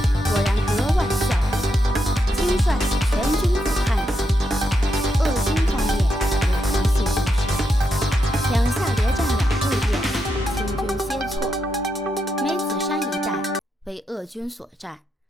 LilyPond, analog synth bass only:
\new Staff \with { instrumentName = "Analog synth bass" } { \clef bass \time 4/4 \key g \major \tempo 4 = 141 r16 g,,16 f,,16 g,,16 r16 g,,16 g,,16 g,,16 r16 g,,16 g,,16 g,,16 r16 g,,16 g,,16 g,,16 | r16 g,,16 g,,16 g,,16 r16 d,,16 d,,16 d,,16 r16 g,,16 g,,16 g,,16 r16 f,,16 f,,16 f,,16 | r16 g,,16 f,,16 g,,16 r16 g,,16 g,,16 g,,16 r16 g,,16 g,,16 g,,16 r16 g,,16 g,,16 g,,16 | r16 g,,16 g,,16 g,,16 r16 d,,16 d,,16 d,,16 r16 g,,16 g,,16 g,,16 r16 g,,16 g,,16 g,,16 |
r16 g,,16 f,,16 g,,16 r16 g,,16 g,,16 g,,16 r16 g,,16 g,,16 g,,16 r16 g,,16 g,,16 g,,16 | r16 g,,16 g,,16 g,,16 r16 d,,16 d,,16 d,,16 r16 g,,16 g,,16 g,,16 r16 g,,16 g,,16 g,,16 | r1 | r1 | }